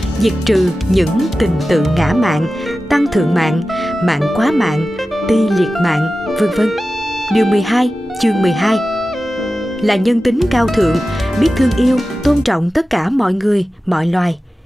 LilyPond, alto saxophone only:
\new Staff \with { instrumentName = "Alto saxophone" } { \time 4/4 \key d \phrygian \tempo 4 = 116 r2 r8 fis'8 ees''4 | \key g \dorian d''16. d''32 c''8 bes'8 a'16 f'8. f'8 e''4 | d''8 a'4 c''16 d''8. g'8 f''4 | d''8 bes'8 a''4 g''8 r4 g''8~ |
g''8 e''4 c''2 r8 | r8 e''4 d''8 c''4 bes'8. r16 | }